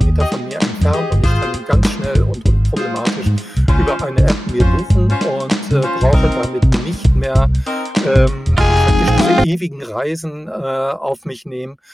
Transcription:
0.01 fingered electric bass D#2, kick, closed hi-hat
0.19 horn section G4 G#4 D#5, closed hi-hat
0.32 snare, closed hi-hat
0.51 closed hi-hat
0.61 snare, clap, closed hi-hat
0.81 fingered electric bass F2, closed hi-hat
0.93 horn section G4 G#4 D#5, closed hi-hat
1.12 fingered electric bass G1, closed hi-hat
1.23 fingered electric bass G#1, horn section F4 G#4 C5, kick, closed hi-hat
1.42 closed hi-hat
1.54 muted fingered electric bass stroke, closed hi-hat
1.73 fingered electric bass G#2, kick, closed hi-hat
1.84 snare, clap, closed hi-hat
2.04 muted fingered electric bass stroke, closed hi-hat
2.15 fingered electric bass G#1, kick, closed hi-hat
2.34 closed hi-hat
2.46 fingered electric bass G#1, kick, closed hi-hat
2.65 closed hi-hat
2.76 horn section F4 G#4 C5, snare, closed hi-hat
2.96 closed hi-hat
3.06 snare, clap, closed hi-hat
3.26 fingered electric bass G#2, closed hi-hat
3.38 closed hi-hat
3.57 fingered electric bass C2, closed hi-hat
3.68 fingered electric bass C#2, horn section C#4 F4 C5, kick, closed hi-hat
3.88 closed hi-hat
3.99 muted fingered electric bass stroke, closed hi-hat
4.18 fingered electric bass C#3, kick, closed hi-hat
4.29 snare, clap, closed hi-hat
4.49 muted fingered electric bass stroke, closed hi-hat
4.60 fingered electric bass F2, horn section C#4 F4 C5, kick, closed hi-hat
4.79 closed hi-hat
4.90 fingered electric bass G#2, kick, closed hi-hat
5.09 horn section C#4 F4 C5, closed hi-hat
5.21 snare, closed hi-hat
5.40 closed hi-hat
5.51 snare, clap, closed hi-hat
5.71 fingered electric bass C#3, closed hi-hat
5.82 horn section C#4 F4 C5, closed hi-hat
6.01 fingered electric bass B1, closed hi-hat
6.13 fingered electric bass C2, horn section C4 D#4 A#4, kick, closed hi-hat
6.32 closed hi-hat
6.43 muted fingered electric bass stroke, closed hi-hat
6.62 fingered electric bass C3, kick, closed hi-hat
6.73 snare, clap, closed hi-hat
6.93 muted fingered electric bass stroke, closed hi-hat
7.05 fingered electric bass C2, kick, closed hi-hat
7.24 closed hi-hat
7.35 fingered electric bass C2, kick, closed hi-hat
7.55 closed hi-hat
7.66 horn section C4 D#4 A#4, closed hi-hat
7.85 closed hi-hat
7.96 snare, clap, closed hi-hat
8.16 fingered electric bass C3, kick, closed hi-hat
8.27 closed hi-hat
8.46 fingered electric bass E1, closed hi-hat
8.57 fingered electric bass F1, string section G#3 F5 G5 D#6, horn section G#3 D#4 G4, clean electric guitar F4, tenor saxophone G#4, kick, closed hi-hat, crash, tambourine
8.77 closed hi-hat
8.88 tine electric piano F3 G#3 C4 D#4 G5, muted clean electric guitar stroke, kick, closed hi-hat, tambourine
9.08 fingered electric bass A#1, clean electric guitar C4, closed hi-hat
9.19 tenor saxophone F4, muted clean electric guitar stroke, snare, clap, closed hi-hat, tambourine
9.38 fingered electric bass G#1, clean electric guitar C4, closed hi-hat

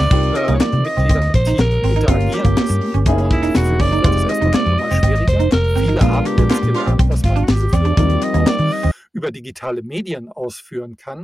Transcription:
Already playing: grand piano A3 D4 F4 G4 G#4 B4 D5 F5 A5 B5, alto saxophone D5
0.11 fingered electric bass C2, grand piano C4 D#4 F4 G4 A#4, clean electric guitar C4, kick, crash
0.23 closed hi-hat
0.35 alto saxophone D#5, muted clean electric guitar stroke, clap, closed hi-hat
0.48 fingered electric bass C2, clean electric guitar A#3, closed hi-hat
0.55 alto saxophone C#5
0.60 clean electric guitar A#3, alto saxophone D5, snare, clap
0.72 fingered electric bass C3, muted clean electric guitar stroke, closed hi-hat
0.85 alto saxophone D#5, open hi-hat
0.97 fingered electric bass C2, clean electric guitar C4, closed hi-hat
1.09 fingered electric bass D2, clean electric guitar C4, kick, closed hi-hat
1.22 muted clean electric guitar stroke, snare, closed hi-hat
1.34 fingered electric bass A#1, alto saxophone C5, kick, snare, closed hi-hat
1.46 clean electric guitar D#4, snare, closed hi-hat
1.58 fingered electric bass A#1, alto saxophone A#4, muted clean electric guitar stroke, snare, clap
1.71 closed hi-hat
1.83 fingered electric bass G#1, clean electric guitar C4, open hi-hat
1.96 clean electric guitar D#4, closed hi-hat
2.07 fingered electric bass G1, grand piano A#3 C#4 F4 G4 A#4, clean electric guitar C4, alto saxophone F4, kick, closed hi-hat
2.20 closed hi-hat
2.33 alto saxophone G4, muted clean electric guitar stroke, clap, closed hi-hat
2.45 fingered electric bass G1, clean electric guitar A#3, kick, closed hi-hat
2.57 clean electric guitar A#3, muted fingered electric bass stroke, snare, clap
2.69 fingered electric bass G2, muted clean electric guitar stroke, closed hi-hat
2.81 open hi-hat
2.94 fingered electric bass G1, clean electric guitar C#4, closed hi-hat
3.06 fingered electric bass F#1, grand piano A3 C#4 D#4 E4 G#4, clean electric guitar C#4, kick, closed hi-hat
3.12 grand piano A#3
3.18 muted clean electric guitar stroke, closed hi-hat
3.31 fingered electric bass E1, alto saxophone E4, kick, snare, closed hi-hat
3.42 clean electric guitar D#4, snare, closed hi-hat
3.55 fingered electric bass E1, alto saxophone F#4, muted clean electric guitar stroke, snare, clap
3.67 closed hi-hat
3.79 fingered electric bass F#1, clean electric guitar C#4, alto saxophone D5, kick, open hi-hat
3.92 clean electric guitar D#4, closed hi-hat
4.04 fingered electric bass F1, grand piano G#3 C4 D#4 F4 G4, clean electric guitar F4, kick, closed hi-hat
4.17 closed hi-hat
4.29 alto saxophone D#5, muted clean electric guitar stroke, clap, closed hi-hat
4.41 fingered electric bass F1, clean electric guitar D#4, closed hi-hat
4.53 clean electric guitar A#3, alto saxophone D5, snare, clap
4.66 fingered electric bass F2, muted clean electric guitar stroke, closed hi-hat
4.78 alto saxophone D#5, open hi-hat
4.91 fingered electric bass F1, clean electric guitar C4, closed hi-hat
5.03 fingered electric bass G#1, clean electric guitar C4, kick, closed hi-hat
5.15 muted clean electric guitar stroke, snare, closed hi-hat
5.28 fingered electric bass F1, alto saxophone C5, kick, snare, closed hi-hat
5.39 clean electric guitar D#4, closed hi-hat
5.51 fingered electric bass F1, alto saxophone A#4, muted clean electric guitar stroke, snare, clap
5.64 closed hi-hat
5.76 fingered electric bass G1, clean electric guitar C4, open hi-hat
5.88 clean electric guitar D#4, closed hi-hat
6.00 fingered electric bass A#1, grand piano G#3 B3 D4 F4 A#4, clean electric guitar A#3, alto saxophone F4, kick, closed hi-hat
6.13 closed hi-hat
6.26 alto saxophone G4, muted clean electric guitar stroke, clap, closed hi-hat
6.38 fingered electric bass A#1, clean electric guitar G#3, kick, closed hi-hat
6.50 horn section F3 B3 D4 F4, clean electric guitar A#3, snare, clap
6.62 fingered electric bass A#2, muted clean electric guitar stroke, closed hi-hat
6.74 horn section F3 B3 D4 F4, closed hi-hat
6.86 fingered electric bass A#1, clean electric guitar C4, closed hi-hat
6.99 fingered electric bass B1, clean electric guitar C4, kick, closed hi-hat
7.11 muted clean electric guitar stroke, snare, closed hi-hat
7.24 fingered electric bass G#1, alto saxophone F4, kick, snare, closed hi-hat
7.36 clean electric guitar D4, closed hi-hat
7.44 fingered electric bass G#1, alto saxophone F#4
7.48 alto saxophone G4, muted clean electric guitar stroke, snare, clap
7.60 closed hi-hat
7.73 fingered electric bass E2, clean electric guitar C4, alto saxophone D5, kick, closed hi-hat
7.85 clean electric guitar D4, closed hi-hat
7.97 fingered electric bass D#2, grand piano F3 C4 D#4 F4 A#4, clean electric guitar D#4, kick, closed hi-hat
8.02 grand piano G3
8.10 closed hi-hat
8.22 alto saxophone D#5, muted clean electric guitar stroke, clap, closed hi-hat
8.34 fingered electric bass D#2, clean electric guitar A#3, closed hi-hat
8.46 clean electric guitar A#3, alto saxophone D5, muted fingered electric bass stroke, snare, clap
8.58 fingered electric bass D#3, muted clean electric guitar stroke, closed hi-hat
8.71 alto saxophone D#5, open hi-hat
8.83 fingered electric bass D#2, clean electric guitar C4, closed hi-hat

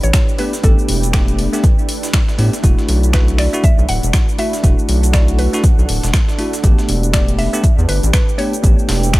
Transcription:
Already playing: string machine A3 D4 E4 G4 B4, ambient pad D4 B4 G5
0.03 analog synth bass A1, synth pluck C#5, closed hi-hat, cabasa
0.13 finger snap, kick, snare, closed hi-hat, cabasa
0.29 cabasa
0.38 tine electric piano A3 B3 D4 G4, synth pluck B4, closed hi-hat, open hi-hat
0.53 snare, closed hi-hat, cabasa
0.63 analog synth bass A1, tine electric piano A3 B3 D4 G4, synth pluck A4, kick, closed hi-hat, cabasa
0.79 cabasa
0.89 analog synth bass E1, closed hi-hat, open hi-hat
1.03 closed hi-hat, cabasa
1.13 tine electric piano A3 B3 D4 G4, finger snap, kick, snare, closed hi-hat, cabasa
1.28 closed hi-hat, cabasa
1.39 closed hi-hat, open hi-hat
1.53 tine electric piano A3 B3 D4 G4, snare, closed hi-hat, cabasa
1.64 kick, closed hi-hat, cabasa
1.79 cabasa
1.89 closed hi-hat, open hi-hat
2.03 snare, closed hi-hat, cabasa
2.13 finger snap, kick, snare, closed hi-hat, cabasa
2.28 snare, cabasa
2.38 analog synth bass A2, tine electric piano A3 B3 D4 G4, closed hi-hat, open hi-hat
2.53 snare, closed hi-hat, cabasa
2.63 analog synth bass E1, tine electric piano A3 D4 E4 F#4, string machine F#4, kick, closed hi-hat, cabasa
2.78 snare, cabasa
2.89 analog synth bass B1, ambient pad A4, closed hi-hat, open hi-hat
3.03 closed hi-hat, cabasa
3.13 tine electric piano A3 D4 E4 F#4, synth pluck B4, finger snap, kick, snare, closed hi-hat, cabasa
3.28 ambient pad F#5, closed hi-hat, cabasa
3.38 synth pluck D5, finger snap, open hi-hat
3.53 tine electric piano A3 D4 E4 F#4, closed hi-hat, cabasa
3.64 synth pluck E5, kick, closed hi-hat, cabasa
3.78 analog synth bass B1, cabasa
3.89 analog synth bass D1, synth pluck F#5, closed hi-hat, open hi-hat
4.03 analog synth bass E1, closed hi-hat, cabasa
4.13 finger snap, kick, snare, closed hi-hat, cabasa
4.29 cabasa
4.38 tine electric piano A3 D4 E4 F#4, synth pluck E5, closed hi-hat, open hi-hat
4.53 snare, closed hi-hat, cabasa
4.63 analog synth bass E1, tine electric piano A3 D4 E4 F#4, string machine A4, kick, closed hi-hat, cabasa
4.79 cabasa
4.89 analog synth bass B1, closed hi-hat, open hi-hat
5.03 closed hi-hat, cabasa
5.13 tine electric piano A3 D4 E4 F#4, synth pluck D5, finger snap, kick, snare, closed hi-hat, cabasa
5.28 closed hi-hat, cabasa
5.39 synth pluck B4, closed hi-hat, open hi-hat
5.53 tine electric piano A3 D4 E4 F#4, snare, closed hi-hat, cabasa
5.64 kick, closed hi-hat, cabasa
5.78 analog synth bass B1, cabasa
5.89 analog synth bass D1, closed hi-hat, open hi-hat
6.03 analog synth bass E1, snare, closed hi-hat, cabasa
6.14 finger snap, kick, snare, closed hi-hat, cabasa
6.28 snare, cabasa
6.38 tine electric piano A3 D4 E4 F#4, closed hi-hat, open hi-hat
6.53 snare, closed hi-hat, cabasa
6.63 analog synth bass A1, tine electric piano A3 B3 D4 G4, string machine A3 D4 E4 G4 B4, kick, closed hi-hat, cabasa
6.69 ambient pad B4
6.78 snare, cabasa
6.89 analog synth bass E1, closed hi-hat, open hi-hat
7.03 closed hi-hat, cabasa
7.13 tine electric piano A3 B3 D4 G4, synth pluck D5, finger snap, kick, snare, closed hi-hat, cabasa
7.28 ambient pad G5, closed hi-hat, cabasa
7.39 synth pluck E5, open hi-hat
7.53 tine electric piano A3 B3 D4 G4, closed hi-hat, cabasa
7.64 kick, closed hi-hat, cabasa
7.78 analog synth bass E2, cabasa
7.89 analog synth bass G1, synth pluck B4, closed hi-hat, open hi-hat
8.03 analog synth bass A1, closed hi-hat, cabasa
8.13 synth pluck B4, finger snap, kick, snare, closed hi-hat, cabasa
8.29 cabasa
8.38 tine electric piano A3 B3 D4 G4, synth pluck C#5, closed hi-hat, open hi-hat
8.53 closed hi-hat, cabasa
8.63 analog synth bass A1, tine electric piano A3 B3 D4 G4, string machine A4, kick, closed hi-hat, cabasa
8.79 cabasa
8.89 analog synth bass E1, snare, closed hi-hat, open hi-hat
9.03 closed hi-hat, cabasa
9.13 tine electric piano A3 B3 D4 G4, finger snap, kick, snare, closed hi-hat, cabasa

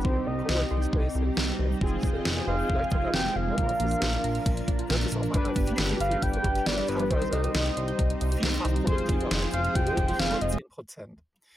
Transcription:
Already playing: string machine G3
0.05 analog synth bass C2, synth arpeggio sound D#3, analog polysynth C4 D#4 G4, string machine C4 D#4, soft synth lead C5, kick
0.16 synth arpeggio sound G3
0.27 analog synth bass C2, synth arpeggio sound C4, soft synth lead D#5
0.38 synth arpeggio sound G4
0.49 analog synth bass C2, snare
0.60 synth arpeggio sound G5
0.71 analog synth bass C2, synth arpeggio sound C6
0.82 synth arpeggio sound G6
0.93 analog synth bass C2, synth arpeggio sound C6, kick
1.15 analog synth bass C2, synth arpeggio sound D#5
1.26 synth arpeggio sound G4
1.37 analog synth bass C2, synth arpeggio sound C4, snare
1.48 synth arpeggio sound G3
1.59 analog synth bass C2, synth arpeggio sound D#3
1.70 synth arpeggio sound G3
1.81 analog synth bass F1, synth arpeggio sound D#3, string machine F3 G#4 G5, analog polysynth C4 F4 G#4, kick
1.92 synth arpeggio sound G#3
2.03 analog synth bass F1, synth arpeggio sound C4, kick
2.14 synth arpeggio sound F4
2.25 analog synth bass F1, snare
2.37 synth arpeggio sound G#5
2.48 analog synth bass F1, soft synth lead F5, synth arpeggio sound C6
2.59 synth arpeggio sound F6
2.70 analog synth bass F1, synth arpeggio sound C6, kick
2.92 analog synth bass F1, synth arpeggio sound D#5, kick
3.03 synth arpeggio sound F4
3.14 analog synth bass F1, synth arpeggio sound C4, soft synth lead G5, snare
3.25 synth arpeggio sound G#3
3.36 analog synth bass F1, synth arpeggio sound D#3, soft synth lead F5
3.47 synth arpeggio sound G#3
3.58 analog synth bass A#1, synth arpeggio sound D3, string machine A#3 D4, analog polysynth D4 F4 A#4, kick, closed hi-hat
3.69 synth arpeggio sound F3, closed hi-hat
3.80 analog synth bass A#1, synth arpeggio sound A#3, closed hi-hat
3.91 synth arpeggio sound F4, closed hi-hat
4.02 analog synth bass A#1, snare, closed hi-hat
4.13 synth arpeggio sound F5, closed hi-hat
4.24 analog synth bass A#1, synth arpeggio sound A#5, closed hi-hat
4.35 synth arpeggio sound F6, closed hi-hat
4.46 analog synth bass A#1, synth arpeggio sound A#5, kick, closed hi-hat
4.57 closed hi-hat
4.68 analog synth bass A#1, synth arpeggio sound D5, kick, closed hi-hat
4.79 synth arpeggio sound F4, closed hi-hat
4.90 analog synth bass A#1, synth arpeggio sound A#3, snare, closed hi-hat
5.01 synth arpeggio sound F3, closed hi-hat
5.12 analog synth bass A#1, synth arpeggio sound D3, closed hi-hat
5.23 synth arpeggio sound F3, closed hi-hat
5.34 analog synth bass G1, synth arpeggio sound D3, string machine G3 B3, analog polysynth D4 G4 B4, kick, closed hi-hat
5.45 synth arpeggio sound G3, closed hi-hat
5.56 analog synth bass G1, synth arpeggio sound B3, kick, closed hi-hat
5.67 synth arpeggio sound G4, closed hi-hat
5.78 analog synth bass G1, snare, closed hi-hat
5.89 synth arpeggio sound G5, closed hi-hat
6.00 analog synth bass G1, soft synth lead F5, synth arpeggio sound B5, closed hi-hat
6.11 synth arpeggio sound G6, closed hi-hat
6.22 analog synth bass G1, soft synth lead G5, synth arpeggio sound B5, kick, closed hi-hat
6.34 closed hi-hat
6.44 analog synth bass G1, synth arpeggio sound D5, kick, closed hi-hat
6.55 synth arpeggio sound G4, closed hi-hat
6.66 analog synth bass G1, synth arpeggio sound B3, soft synth lead D5, snare, closed hi-hat
6.78 synth arpeggio sound G3, closed hi-hat
6.88 analog synth bass G1, synth arpeggio sound D3, soft synth lead B4, closed hi-hat
7.00 synth arpeggio sound G3, closed hi-hat
7.11 analog synth bass C2, synth arpeggio sound D#3, string machine C4 D#4, analog polysynth D#4 G4 C5, soft synth lead C5, kick, closed hi-hat
7.22 synth arpeggio sound G3, closed hi-hat
7.33 analog synth bass C2, synth arpeggio sound C4, soft synth lead D#5, closed hi-hat
7.44 synth arpeggio sound G4, closed hi-hat
7.54 analog synth bass C2, snare, closed hi-hat
7.66 synth arpeggio sound G5, closed hi-hat
7.77 analog synth bass C2, synth arpeggio sound C6, closed hi-hat
7.88 synth arpeggio sound G6, closed hi-hat
7.99 analog synth bass C2, synth arpeggio sound C6, kick, closed hi-hat
8.10 closed hi-hat
8.21 analog synth bass C2, synth arpeggio sound D#5, closed hi-hat
8.32 synth arpeggio sound G4, closed hi-hat
8.43 analog synth bass C2, synth arpeggio sound C4, snare, closed hi-hat
8.54 synth arpeggio sound G3, closed hi-hat
8.65 analog synth bass C2, synth arpeggio sound D#3, closed hi-hat
8.76 synth arpeggio sound G3, closed hi-hat
8.87 analog synth bass F1, synth arpeggio sound D#3, string machine F3 G#4 G5, analog polysynth F4 G#4 C5, kick, closed hi-hat
8.98 synth arpeggio sound G#3, closed hi-hat
9.09 analog synth bass F1, synth arpeggio sound C4, kick, closed hi-hat
9.20 synth arpeggio sound F4, closed hi-hat
9.31 analog synth bass F1, snare, closed hi-hat
9.42 synth arpeggio sound G#5, closed hi-hat
9.53 analog synth bass F1, soft synth lead F5, synth arpeggio sound C6, closed hi-hat
9.64 synth arpeggio sound F6, closed hi-hat
9.75 analog synth bass F1, soft synth lead G5, synth arpeggio sound C6, kick, closed hi-hat
9.87 closed hi-hat
9.97 analog synth bass F1, synth arpeggio sound D#5, kick, closed hi-hat
10.08 synth arpeggio sound F4, closed hi-hat
10.19 analog synth bass F1, synth arpeggio sound C4, soft synth lead F5, snare, closed hi-hat
10.31 synth arpeggio sound G#3, closed hi-hat
10.41 analog synth bass F1, synth arpeggio sound D#3, soft synth lead D#5, closed hi-hat
10.53 synth arpeggio sound G#3, closed hi-hat

